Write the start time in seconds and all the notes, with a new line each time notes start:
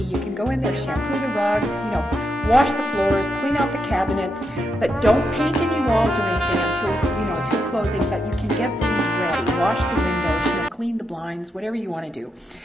Already playing: C3
0.14 F3 G#3 C4 F4, kick, snare, closed hi-hat
0.46 C2, kick, closed hi-hat
0.64 G#3 C4 D#4 F4 G#4 C5, snare, closed hi-hat
0.87 C#4
0.96 A#1 A#3 D4 F4, kick, closed hi-hat
1.05 closed hi-hat
1.13 snare, closed hi-hat
1.44 closed hi-hat
1.54 A#1
1.62 A#1 A#3 D4 F4 A#4 D5, snare, closed hi-hat
1.95 D2, kick, closed hi-hat
2.11 A#2 A#3 D4 F4, kick, snare, closed hi-hat
2.43 F2, kick, closed hi-hat
2.60 A#3 D4 F4 A#4 D5, snare, closed hi-hat
2.93 D2, closed hi-hat
3.01 A1, closed hi-hat
3.10 A#1 A#3 D4 F4, kick, snare, closed hi-hat
3.42 closed hi-hat
3.50 A#1
3.58 A#1 A#3 D4 F4 A#4 D5, snare, closed hi-hat
3.91 D2, kick, closed hi-hat
4.08 F2 A#3 D4 G4, kick, snare
4.40 muted upright bass stroke, snare
4.47 A#2
4.55 F2 A#3 D4 F4 A#4 D5, mid tom
4.73 floor tom
4.88 E1 D4, floor tom
5.06 F1 F2 G#3 C4 D#4 F4 C5, kick, snare, crash, tambourine
5.37 C2 C4, closed hi-hat, tambourine
5.54 F2 G#3 D#4 F4 G#4 C5, snare, clap, closed hi-hat, tambourine
5.58 C4
5.86 C2 G2 D#4, kick, closed hi-hat, tambourine
6.04 G#1 G#3 D#4 F4 G4, kick, snare, closed hi-hat, tambourine
6.35 kick, closed hi-hat, tambourine
6.40 F4
6.45 G1, snare, closed hi-hat
6.52 G#3 D#4 F4 G#4 C5, snare, clap, closed hi-hat, tambourine
6.85 E1 D#2 D#4, closed hi-hat, tambourine
6.95 closed hi-hat
7.02 F1 F2 G#3 C4 D#4 F4, kick, snare, closed hi-hat, tambourine
7.34 C2, closed hi-hat, tambourine
7.51 F2 G#3 D#4 F4 G#4 C5, snare, clap, closed hi-hat, tambourine
7.83 C2 F2, kick, closed hi-hat, tambourine
7.99 G#1 G#3 D#4 F4, kick, snare, closed hi-hat, tambourine
8.32 G#1, kick, closed hi-hat, tambourine
8.42 snare
8.48 A1 G#3 D#4 F4 G#4 C5, snare, clap, closed hi-hat, tambourine
8.65 A#4
8.79 A#1 F3 A#3 D4 E4 A#4 C5, kick, closed hi-hat
8.84 F4, tambourine
8.90 A#4, closed hi-hat
8.99 A#2, snare, closed hi-hat, tambourine
9.30 F2 C4, closed hi-hat, tambourine
9.47 A#2 A#3 C4 D4 F4 A#4 D5, snare, clap, closed hi-hat, tambourine
9.79 F2 C3, kick, closed hi-hat
9.96 D2 A#3 D4 F4, kick, snare, closed hi-hat, tambourine
10.28 kick, closed hi-hat, tambourine
10.37 A#1, snare
10.45 A#3 D4 F4 A#4 D5, snare, clap, closed hi-hat, tambourine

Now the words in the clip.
You can go in there, shampoo the rugs, you know, wash the floors, clean out the cabinets, but don't paint any walls or anything until, you know, until closing, but you can get things ready. Wash the windows, you know, clean the blinds, whatever you want to do.